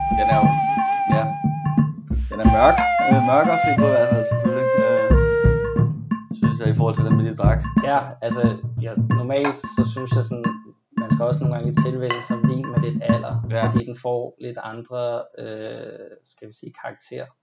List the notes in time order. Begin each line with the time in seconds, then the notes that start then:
Already playing: G5
0.11 taiko, taiko high
0.30 taiko mid, taiko high, high woodblock
0.43 taiko mid, taiko high, high woodblock
0.63 taiko high
0.77 taiko high, high woodblock
1.10 taiko mid, taiko high, high woodblock
1.30 taiko high
1.44 taiko mid, taiko high
1.64 taiko mid, taiko high, high woodblock
1.78 taiko mid, taiko high, high woodblock
1.98 taiko high
2.11 taiko, taiko high
2.31 taiko high, high woodblock
2.45 G5, taiko, taiko low-mid, taiko high, high woodblock
2.65 taiko high
2.77 F5, taiko rim, taiko high
2.98 taiko high, high woodblock
3.11 G5, taiko low-mid, taiko high, high woodblock
3.31 taiko high
3.44 F5, taiko high, high woodblock
3.64 taiko low-mid
3.78 D5, taiko low-mid, taiko high, high woodblock
3.99 taiko high
4.11 taiko low-mid, taiko high
4.31 taiko low-mid, taiko high, high woodblock
4.40 D5
4.45 C5, taiko high, high woodblock
4.66 taiko high
4.78 taiko high
4.97 taiko high, high woodblock
5.10 A#4, taiko, taiko low-mid, taiko mid, taiko high, high woodblock
5.31 taiko high
5.44 taiko, taiko low-mid, taiko mid, taiko high
5.64 taiko high, high woodblock
5.76 taiko low-mid, taiko mid, taiko high, high woodblock
5.97 taiko high
6.11 taiko high, high woodblock
6.31 taiko high
6.44 taiko low-mid, taiko mid, taiko high, high woodblock
6.64 taiko low-mid, taiko mid, taiko high
6.77 taiko low-mid, taiko mid, taiko high
6.97 taiko low-mid, taiko mid, taiko high, high woodblock
7.10 taiko low-mid, taiko mid, taiko high, high woodblock
7.30 taiko high
7.44 taiko, taiko low-mid, taiko mid, taiko high
7.64 taiko high, high woodblock
7.77 taiko high, high woodblock
8.30 taiko high, high woodblock
8.43 taiko low-mid, taiko high, high woodblock
8.64 taiko low-mid
8.78 taiko low-mid
8.97 taiko low-mid, taiko high
9.10 taiko low-mid, taiko high, high woodblock
9.45 taiko rim
9.64 taiko high, high woodblock
9.77 taiko low-mid, taiko high, high woodblock
9.97 high woodblock
10.11 taiko low-mid, high woodblock
10.32 taiko high
10.44 taiko high, high woodblock
10.98 taiko high, high woodblock
11.10 taiko mid, taiko high, high woodblock
11.31 taiko mid
11.44 taiko mid
11.64 taiko mid, taiko high
11.77 taiko mid, taiko high, high woodblock
12.10 taiko rim
12.30 taiko high, high woodblock
12.44 taiko mid, taiko high, high woodblock
12.64 high woodblock
12.77 taiko mid, high woodblock
12.96 taiko high
13.09 taiko low-mid, taiko high, high woodblock
13.31 taiko low-mid
13.43 taiko low-mid
13.62 taiko low-mid, taiko high, high woodblock
13.75 taiko low-mid, taiko high, high woodblock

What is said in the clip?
den er jo, ja, den er mørk, øh, mørk at se på i hvert fald selvfølgelig. Øh, synes jeg i forhold til den, vi lige drak. ja, altså ja, normalt så synes jeg sådan, man skal også nogle gange tilvælge sig vin med lidt alder, Ja. fordi den får lidt andre, øh, skal vi sige, karakter